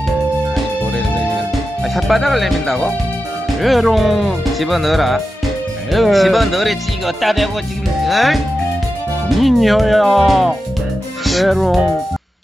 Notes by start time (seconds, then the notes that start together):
0.06 D2 F4 A4 C5 D5 A5, kick, closed hi-hat
0.20 closed hi-hat
0.31 D2, muted clean electric guitar stroke, open hi-hat
0.44 F4 C5 F5, closed hi-hat
0.55 muted clean electric guitar stroke, kick, snare
0.69 closed hi-hat
0.80 C2, open hi-hat
0.93 muted clean electric guitar stroke, closed hi-hat
1.05 D2 F5, kick, closed hi-hat
1.17 muted clean electric guitar stroke, closed hi-hat
1.28 F4 C5 D5, open hi-hat
1.42 muted clean electric guitar stroke, closed hi-hat
1.53 muted clean electric guitar stroke, kick, snare
1.66 muted clean electric guitar stroke, closed hi-hat
1.77 C2 G4 G5, open hi-hat
1.91 muted clean electric guitar stroke, closed hi-hat
2.02 C2 D#4 A#4 D5 D#5, kick, closed hi-hat
2.15 closed hi-hat
2.26 C2, muted clean electric guitar stroke, open hi-hat
2.39 D#4 A#4 D#5, closed hi-hat
2.51 D#5, muted clean electric guitar stroke, kick, snare
2.64 muted clean electric guitar stroke, closed hi-hat
2.76 A#1 F5, open hi-hat
2.88 muted clean electric guitar stroke, closed hi-hat
3.00 A#1, kick, closed hi-hat
3.12 muted clean electric guitar stroke, closed hi-hat
3.24 D#4 A#4 D5, open hi-hat
3.36 muted clean electric guitar stroke, closed hi-hat
3.49 muted clean electric guitar stroke, kick, snare
3.61 C2, muted clean electric guitar stroke, closed hi-hat
3.72 F1 F4 F5, open hi-hat
3.85 E1, muted clean electric guitar stroke, closed hi-hat
3.96 F1 G4 A#4 D#5, kick, closed hi-hat
4.10 closed hi-hat
4.21 F1, muted clean electric guitar stroke, open hi-hat
4.34 G4 A#4 F5, closed hi-hat
4.45 muted clean electric guitar stroke, kick, snare
4.58 muted clean electric guitar stroke, closed hi-hat
4.70 F1, open hi-hat
4.83 muted clean electric guitar stroke, closed hi-hat
4.94 G1 D#5, muted clean electric guitar stroke, kick, closed hi-hat
5.06 G4 A#4 D#5, closed hi-hat
5.18 D#4 D#5, muted clean electric guitar stroke, open hi-hat
5.31 muted clean electric guitar stroke, closed hi-hat
5.42 C5, muted clean electric guitar stroke, kick, snare
5.55 muted clean electric guitar stroke, closed hi-hat
5.67 A1 D5, open hi-hat
5.80 muted clean electric guitar stroke, closed hi-hat
5.90 A#1 F4 A4 D5 F5, kick, closed hi-hat
6.05 closed hi-hat
6.15 A#1, muted clean electric guitar stroke, open hi-hat
6.29 F4 A4 F5, closed hi-hat
6.40 muted clean electric guitar stroke, kick, snare
6.53 muted clean electric guitar stroke, closed hi-hat
6.64 A#1, open hi-hat
6.77 muted clean electric guitar stroke, closed hi-hat
6.89 A1, kick, closed hi-hat
7.01 muted clean electric guitar stroke, closed hi-hat
7.12 F4 A4 D5, open hi-hat
7.26 muted clean electric guitar stroke, closed hi-hat
7.36 G4 G5, kick, snare
7.50 A1, muted clean electric guitar stroke, closed hi-hat
7.62 C2, open hi-hat
7.74 C#2, muted clean electric guitar stroke, closed hi-hat
7.85 D2 F4 C5 D5 G5, kick, crash
7.99 closed hi-hat
8.10 D4 D5, muted clean electric guitar stroke, open hi-hat
8.23 D3 C4 F4 C5 F5, closed hi-hat
8.34 D2, muted clean electric guitar stroke, kick, snare
8.48 closed hi-hat
8.58 F2 D#4 D#5 F5, open hi-hat
8.71 muted clean electric guitar stroke, closed hi-hat
8.83 F4 F5, kick, closed hi-hat
8.95 D4 D5, muted clean electric guitar stroke, closed hi-hat
9.06 D2 D4 F4 C5 D5, open hi-hat
9.20 muted clean electric guitar stroke, closed hi-hat
9.31 D2 D5, muted clean electric guitar stroke, kick, snare
9.43 muted clean electric guitar stroke, closed hi-hat
9.55 C2 C5, open hi-hat
9.67 muted clean electric guitar stroke, closed hi-hat
9.79 C2 D#4 A#4 D5, kick, closed hi-hat
9.92 closed hi-hat
10.03 C4 C5, muted clean electric guitar stroke, open hi-hat
10.16 D#2 A#3 D#4 A#4 D#5, closed hi-hat
10.28 C3, kick, snare
10.41 muted clean electric guitar stroke, closed hi-hat
10.52 open hi-hat
10.65 C2, muted clean electric guitar stroke, closed hi-hat
10.77 C2 D#4 A#4 D5, kick, closed hi-hat
10.89 muted clean electric guitar stroke, closed hi-hat
11.02 C4 C5, muted clean electric guitar stroke, open hi-hat
11.14 D#4 A#4 D5, closed hi-hat
11.26 A#1, kick, snare
11.39 muted clean electric guitar stroke, closed hi-hat
11.50 F1, open hi-hat
11.63 muted clean electric guitar stroke, closed hi-hat
11.74 G4 A#4 D#5 G5, kick, closed hi-hat
11.88 closed hi-hat
11.99 muted clean electric guitar stroke, open hi-hat
12.11 F2 F5, closed hi-hat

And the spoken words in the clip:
아니 뭐라는 거야. 지금 아 혓바닥을 내민다고 메롱. 집어넣어라 메. 집어넣으랬지 이거 어디다 대고 지금 어? 본인이어야 메롱.